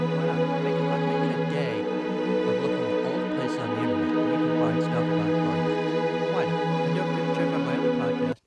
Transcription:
0, 0, Header, 1, 2, 480
1, 0, Start_track
1, 0, Key_signature, 4, "major"
1, 0, Tempo, 500000
1, 7991, End_track
2, 0, Start_track
2, 0, Title_t, "String section"
2, 0, Program_c, 0, 48
2, 0, Note_on_c, 0, 52, 81
2, 0, Note_on_c, 0, 59, 75
2, 0, Note_on_c, 0, 71, 91
2, 40, Note_on_c, 0, 61, 78
2, 40, Note_on_c, 0, 68, 79
2, 1602, Note_off_c, 0, 52, 0
2, 1602, Note_off_c, 0, 59, 0
2, 1603, Note_off_c, 0, 71, 0
2, 1624, Note_off_c, 0, 61, 0
2, 1624, Note_off_c, 0, 68, 0
2, 1640, Note_on_c, 0, 54, 79
2, 1640, Note_on_c, 0, 59, 73
2, 1640, Note_on_c, 0, 63, 77
2, 1640, Note_on_c, 0, 69, 73
2, 1640, Note_on_c, 0, 71, 94
2, 3224, Note_off_c, 0, 54, 0
2, 3224, Note_off_c, 0, 69, 0
2, 3224, Note_off_c, 0, 71, 0
2, 3240, Note_on_c, 0, 52, 79
2, 3240, Note_on_c, 0, 68, 73
2, 3240, Note_on_c, 0, 71, 93
2, 6402, Note_off_c, 0, 59, 0
2, 6402, Note_off_c, 0, 63, 0
2, 6441, Note_on_c, 0, 59, 76
2, 6441, Note_on_c, 0, 61, 73
2, 7991, Note_off_c, 0, 52, 0
2, 7991, Note_off_c, 0, 59, 0
2, 7991, Note_off_c, 0, 61, 0
2, 7991, Note_off_c, 0, 68, 0
2, 7991, Note_off_c, 0, 71, 0
2, 7991, End_track
0, 0, End_of_file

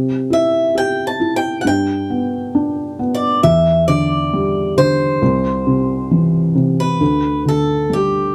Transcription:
0, 0, Header, 1, 3, 480
1, 0, Start_track
1, 0, Tempo, 894188
1, 1841, Time_signature, 4, 2, 24, 8
1, 4477, End_track
2, 0, Start_track
2, 0, Title_t, "Steel-string acoustic guitar"
2, 0, Program_c, 0, 25
2, 177, Note_on_c, 0, 76, 66
2, 414, Note_off_c, 0, 76, 0
2, 417, Note_on_c, 0, 79, 75
2, 572, Note_off_c, 0, 79, 0
2, 574, Note_on_c, 0, 81, 77
2, 730, Note_off_c, 0, 81, 0
2, 732, Note_on_c, 0, 79, 77
2, 841, Note_off_c, 0, 79, 0
2, 865, Note_on_c, 0, 78, 55
2, 893, Note_off_c, 0, 78, 0
2, 897, Note_on_c, 0, 79, 80
2, 1588, Note_off_c, 0, 79, 0
2, 1688, Note_on_c, 0, 74, 69
2, 1841, Note_off_c, 0, 74, 0
2, 1843, Note_on_c, 0, 76, 78
2, 2064, Note_off_c, 0, 76, 0
2, 2081, Note_on_c, 0, 74, 69
2, 2562, Note_off_c, 0, 74, 0
2, 2565, Note_on_c, 0, 72, 80
2, 3501, Note_off_c, 0, 72, 0
2, 3650, Note_on_c, 0, 71, 68
2, 3986, Note_off_c, 0, 71, 0
2, 4018, Note_on_c, 0, 69, 59
2, 4258, Note_off_c, 0, 69, 0
2, 4259, Note_on_c, 0, 67, 61
2, 4477, Note_off_c, 0, 67, 0
2, 4477, End_track
3, 0, Start_track
3, 0, Title_t, "Felt piano"
3, 0, Program_c, 1, 0
3, 0, Note_on_c, 1, 48, 49
3, 36, Control_c, 1, 64, 127
3, 162, Note_on_c, 1, 64, 47
3, 403, Note_on_c, 1, 67, 43
3, 636, Note_off_c, 1, 64, 0
3, 644, Note_on_c, 1, 64, 44
3, 862, Note_off_c, 1, 48, 0
3, 868, Note_off_c, 1, 67, 0
3, 876, Note_off_c, 1, 64, 0
3, 884, Note_on_c, 1, 43, 55
3, 888, Control_c, 1, 64, 0
3, 987, Control_c, 1, 64, 127
3, 1128, Note_on_c, 1, 59, 44
3, 1367, Note_on_c, 1, 62, 44
3, 1598, Note_off_c, 1, 59, 0
3, 1606, Note_on_c, 1, 59, 43
3, 1820, Note_off_c, 1, 43, 0
3, 1829, Note_off_c, 1, 62, 0
3, 1836, Note_off_c, 1, 59, 0
3, 1845, Note_on_c, 1, 40, 51
3, 1847, Control_c, 1, 64, 0
3, 1949, Control_c, 1, 64, 127
3, 2082, Note_on_c, 1, 50, 46
3, 2326, Note_on_c, 1, 55, 50
3, 2554, Note_off_c, 1, 50, 0
3, 2562, Note_on_c, 1, 50, 48
3, 2779, Note_off_c, 1, 40, 0
3, 2787, Note_off_c, 1, 55, 0
3, 2793, Note_off_c, 1, 50, 0
3, 2803, Note_on_c, 1, 36, 54
3, 2804, Control_c, 1, 64, 0
3, 2909, Control_c, 1, 64, 127
3, 3042, Note_on_c, 1, 48, 44
3, 3281, Note_on_c, 1, 52, 46
3, 3509, Note_off_c, 1, 48, 0
3, 3517, Note_on_c, 1, 48, 44
3, 3741, Note_off_c, 1, 36, 0
3, 3748, Note_off_c, 1, 52, 0
3, 3752, Note_off_c, 1, 48, 0
3, 3760, Note_on_c, 1, 38, 52
3, 3768, Control_c, 1, 64, 0
3, 3852, Control_c, 1, 64, 127
3, 4001, Note_on_c, 1, 50, 43
3, 4238, Note_on_c, 1, 55, 45
3, 4475, Note_off_c, 1, 50, 0
3, 4477, Note_off_c, 1, 38, 0
3, 4477, Note_off_c, 1, 55, 0
3, 4477, End_track
0, 0, End_of_file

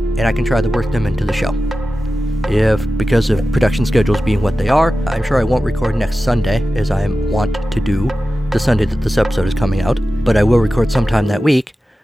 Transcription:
0, 0, Header, 1, 4, 480
1, 0, Start_track
1, 0, Tempo, 425532
1, 114, Time_signature, 4, 2, 24, 8
1, 12980, End_track
2, 0, Start_track
2, 0, Title_t, "Synth drone"
2, 0, Program_c, 0, 95
2, 0, Note_on_c, 0, 50, 82
2, 0, Note_on_c, 0, 57, 74
2, 0, Note_on_c, 0, 65, 89
2, 2023, Note_off_c, 0, 65, 0
2, 2032, Note_on_c, 0, 59, 91
2, 5862, Note_off_c, 0, 59, 0
2, 5873, Note_on_c, 0, 65, 86
2, 9702, Note_off_c, 0, 65, 0
2, 9713, Note_on_c, 0, 64, 88
2, 12980, Note_off_c, 0, 50, 0
2, 12980, Note_off_c, 0, 57, 0
2, 12980, Note_off_c, 0, 64, 0
2, 12980, End_track
3, 0, Start_track
3, 0, Title_t, "Detuned saw bass"
3, 0, Program_c, 1, 39
3, 0, Note_on_c, 1, 26, 88
3, 5853, Note_off_c, 1, 26, 0
3, 5873, Note_on_c, 1, 26, 83
3, 12593, Note_off_c, 1, 26, 0
3, 12980, End_track
4, 0, Start_track
4, 0, Title_t, "Drums"
4, 832, Note_on_c, 9, 77, 44
4, 945, Note_off_c, 9, 77, 0
4, 1451, Note_on_c, 9, 77, 49
4, 1564, Note_off_c, 9, 77, 0
4, 1930, Note_on_c, 9, 77, 74
4, 2043, Note_off_c, 9, 77, 0
4, 2753, Note_on_c, 9, 77, 49
4, 2866, Note_off_c, 9, 77, 0
4, 4674, Note_on_c, 9, 77, 48
4, 4786, Note_off_c, 9, 77, 0
4, 5292, Note_on_c, 9, 77, 53
4, 5404, Note_off_c, 9, 77, 0
4, 5772, Note_on_c, 9, 77, 79
4, 5884, Note_off_c, 9, 77, 0
4, 6594, Note_on_c, 9, 77, 48
4, 6707, Note_off_c, 9, 77, 0
4, 8513, Note_on_c, 9, 77, 50
4, 8626, Note_off_c, 9, 77, 0
4, 9131, Note_on_c, 9, 77, 50
4, 9244, Note_off_c, 9, 77, 0
4, 9612, Note_on_c, 9, 77, 77
4, 9725, Note_off_c, 9, 77, 0
4, 10434, Note_on_c, 9, 77, 49
4, 10547, Note_off_c, 9, 77, 0
4, 12354, Note_on_c, 9, 77, 44
4, 12466, Note_off_c, 9, 77, 0
4, 12980, End_track
0, 0, End_of_file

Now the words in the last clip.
and I can try to work them into the show. If, because of production schedules being what they are, I'm sure I won't record next Sunday, as I want to do the Sunday that this episode is coming out, but I will record sometime that week.